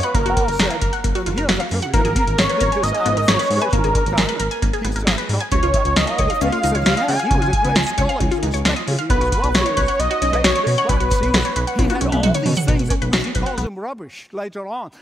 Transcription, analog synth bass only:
0.15 F#1
0.26 F#1
0.48 F#1
0.59 F#1
0.82 F#1
1.04 F#1
1.26 F#1
1.38 F#1
1.49 F#1
1.71 F#2
1.94 G#1
2.05 G#1
2.27 G#1
2.38 G#1
2.61 G#1
2.83 G#1
3.06 G#1
3.17 G#1
3.28 G#1
3.50 G#2
3.73 G#1
3.84 G#1
4.06 G#1
4.17 G#1
4.40 G#1
4.62 G#1
4.85 G#1
4.96 G#1
5.07 G#1
5.29 G#2
5.52 C#2
5.63 C#2
5.85 C#2
5.96 C#2
6.19 C#2
6.41 C#2
6.64 C#2
6.75 C#2
6.86 C#2
7.08 C#3
7.31 C#2
7.42 C#2
7.64 C#2
7.76 C#2
7.98 C#2
8.20 C#2
8.43 C#2
8.54 C#2
8.65 C#2
8.88 C#3
9.10 B1
9.21 B1
9.44 B1
9.55 B1
9.77 B1
10.00 B1
10.22 B1
10.33 B1
10.44 B1
10.67 B2
10.89 B1
11.00 B1
11.23 B1
11.34 B1
11.56 B1
11.79 B1
12.01 B1
12.12 B1
12.23 B1
12.46 B2
12.68 B1
12.79 B1
13.02 B1
13.13 B1
13.35 B1
13.58 B1

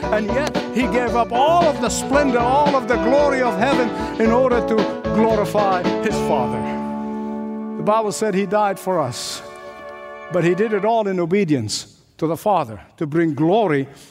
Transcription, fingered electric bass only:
0.02 B1
0.29 C#2
0.68 muted fingered electric bass stroke
0.81 B1
1.07 B1
1.48 C#2
1.87 A#1
2.13 B1
2.40 C#2
2.80 muted fingered electric bass stroke
2.93 B1
3.18 B1
3.59 C#2
3.72 B1
3.98 B2
4.25 A1
4.52 B1
4.92 muted fingered electric bass stroke
5.05 A1
5.30 A1
5.71 B1
6.10 D2

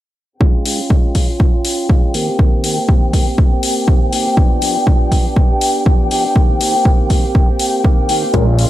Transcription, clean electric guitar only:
0.40 G#3 C#4 F4
0.65 G#3 C#4 F4
0.79 C#4 F4
0.90 G#3 C#4
1.15 G#3 C#4 F4
1.28 C#4 F4
1.53 C#4 F4
1.89 G#3 C#4 F4
2.14 D#3 A#3 C4 G4
2.27 A#3 C4 G4
2.39 D#3 A#3 C4
2.63 D#3 A#3 C4 G4
2.77 A#3 C4 G4
2.88 D#3 C4 G4
3.13 D#3 A#3 C4 G4
3.27 A#3 C4 G4
3.51 A#3 C4 G4
3.87 D#3 A#3
4.12 D#3 A#3 C4 G4
4.26 A#3 C4 G4
4.37 F3 B3 D4 G4
4.62 F3 B3 D4 G4
4.75 B3 D4 G4
4.87 F3 B3 D4
5.11 F3 B3 D4 G4
5.25 B3 D4 G4
5.50 B3 D4 G4
5.86 F3 B3 D4 G4
6.11 F3 B3 D4 G4
6.25 B3 D4 G4
6.35 D#3 A#3 C4 G4
6.60 D#3 A#3 C4 G4
6.74 A#3 C4 G4
6.85 D#3 A#3 C4 G4
7.09 D#3 A#3 C4 G4
7.24 A#3 C4 G4
7.49 A#3 C4 G4
7.84 D#3 A#3 C4 G4
8.09 D#3 A#3 C4 G4
8.23 A#3 C4 G4
8.34 G#3 C#4 F4
8.58 G#3 C#4 F4

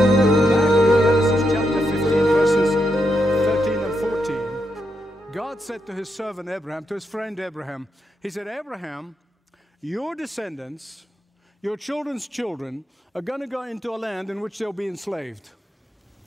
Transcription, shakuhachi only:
Already playing: C5
0.24 A#4
2.03 A#4
2.93 C5
3.85 A#4
4.75 G#4
4.80 G4
5.19 G#4
5.65 G4

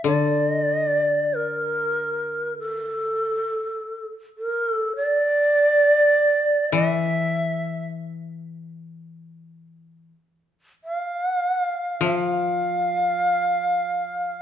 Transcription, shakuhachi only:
0.06 D5
0.50 D#5
0.62 D5
0.75 D#5
0.87 D5
1.34 A#4
2.59 A4
4.38 A#4
4.70 A4
4.96 D5
6.73 E5
10.84 F5
12.03 F5

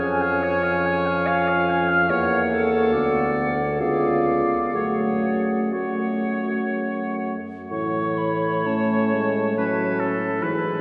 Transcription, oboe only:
0.00 G#5
0.21 F5
0.43 C#5
0.63 F5
0.85 G#5
1.06 F5
1.27 C#5
1.48 F5
1.69 G#5
1.89 F5
2.09 C#5
2.92 D5
3.80 D5
4.75 C#5
5.73 C#5
7.72 C#5
9.58 B4
10.00 A4
10.43 B4

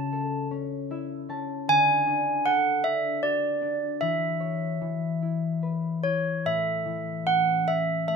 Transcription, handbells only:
Already playing: A5
1.69 G#5
2.46 F#5
2.84 E5
3.23 D5
4.01 E5
6.03 C#5
6.46 E5
7.27 F#5
7.68 E5
8.08 E5

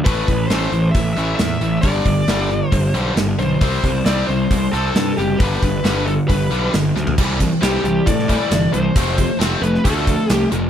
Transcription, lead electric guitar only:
0.05 B4
0.48 C5
0.91 E5
1.14 E5
1.36 E5
1.81 D5
2.69 C5
3.39 C5
4.06 D5
4.27 C5
4.71 A4
5.17 G4
5.38 B4
6.06 A4
6.28 B4
7.63 G4
7.84 G4
8.06 D5
8.73 C5
9.62 B4
9.84 A4
10.32 G4

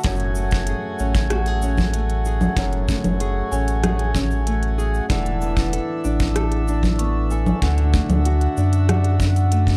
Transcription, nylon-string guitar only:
Already playing: A3 D4 F#4
0.05 F#2
0.36 A3
0.68 G#4
1.00 C#4
1.31 F#4
1.47 G#4
1.63 C#4
1.94 A3
2.26 G#4
2.58 F#2
2.89 A3
3.21 G#4
3.52 C#4
3.84 G#4
4.16 C#4
4.47 A3
4.78 G#4
5.10 E3
5.42 B3
5.73 A4
6.04 D4
6.36 A4
6.68 D4
7.00 B3
7.32 A4
7.62 D3
7.94 A3
8.26 F#4
8.57 D4
8.89 F#4
9.21 D4
9.52 A3

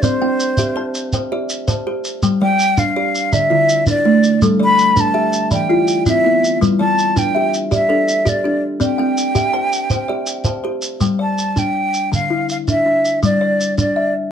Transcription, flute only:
0.02 C5
2.42 G5
2.79 F5
3.33 E5
3.89 D5
4.64 B5
5.00 A5
5.53 G5
6.08 E5
6.80 A5
7.19 G5
7.74 E5
8.29 D5
8.84 G5
11.22 A5
11.59 G5
12.14 F5
12.51 F5
12.70 E5
13.25 D5
13.80 D5

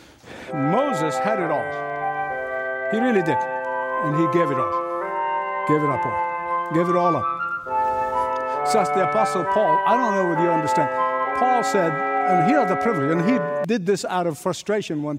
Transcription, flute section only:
0.49 G5
0.94 A5
1.10 G5
1.39 F5
2.00 G5
2.30 E5
2.92 G5
3.19 A5
3.64 B5
3.80 C6
4.12 C6
4.56 D6
4.70 C6
5.01 A#5
5.60 C6
5.89 A5
6.48 C6
6.78 D6
7.22 E6
7.38 F6
7.67 A5
8.13 B5
8.28 A5
8.56 F#5
9.16 G5
9.45 B5
9.90 C6
10.04 B5
10.34 A5
10.96 C6
11.25 G5
11.71 A5
11.87 G5
12.19 F#5
12.81 E5
13.14 D5

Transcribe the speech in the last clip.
Moses had it all. He really did. And he gave it all. Gave it up all. Gave it all up. Such the Apostle Paul, I don't know whether you understand. Paul said, and he had the privilege, and he did this out of frustration one